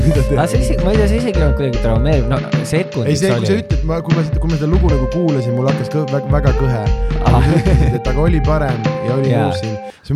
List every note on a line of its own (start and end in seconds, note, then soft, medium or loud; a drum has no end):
0.00 9.90 G#3 medium
0.00 0.15 G#4 medium
0.00 4.91 D5 medium
0.11 0.16 D5 medium
0.15 1.36 C5 loud
0.15 kick loud
0.15 open hi-hat medium
0.55 0.90 F1 medium
0.55 kick medium
0.55 open hi-hat medium
0.79 snare soft
0.94 1.14 C2 loud
0.94 snare loud
0.94 open hi-hat medium
1.18 snare soft
1.34 1.54 C2 medium
1.34 1.75 A#4 medium
1.34 snare soft
1.34 open hi-hat medium
1.73 1.93 F1 loud
1.73 2.49 G#4 medium
1.73 open hi-hat medium
1.96 kick medium
2.12 kick loud
2.12 open hi-hat medium
2.37 snare medium
2.52 snare loud
2.52 open hi-hat medium
2.76 snare soft
2.92 open hi-hat medium
3.31 open hi-hat medium
3.71 kick medium
3.71 open hi-hat medium
4.10 snare loud
4.10 open hi-hat medium
4.33 kick loud
4.50 open hi-hat medium
4.72 4.87 C2 loud
4.72 snare soft
4.89 6.52 C5 loud
4.89 9.90 G5 medium
4.89 kick loud
4.89 open hi-hat medium
5.12 closed hi-hat soft
5.28 open hi-hat medium
5.68 snare loud
5.68 open hi-hat medium
5.91 closed hi-hat soft
6.08 open hi-hat medium
6.30 kick medium
6.47 8.11 A#4 loud
6.47 kick loud
6.47 open hi-hat medium
6.86 7.22 F1 loud
6.86 kick loud
6.86 open hi-hat medium
7.11 snare soft
7.26 7.46 C2 loud
7.26 snare loud
7.26 open hi-hat medium
7.50 snare medium
7.65 7.85 C2 medium
7.65 snare soft
7.65 open hi-hat medium
8.05 8.25 F1 loud
8.05 8.87 G#4 medium
8.05 open hi-hat medium
8.27 kick medium
8.44 kick medium
8.44 open hi-hat medium
8.69 snare medium
8.84 9.90 C5 loud
8.84 snare loud
8.84 open hi-hat medium
9.08 snare soft
9.24 open hi-hat medium
9.63 open hi-hat medium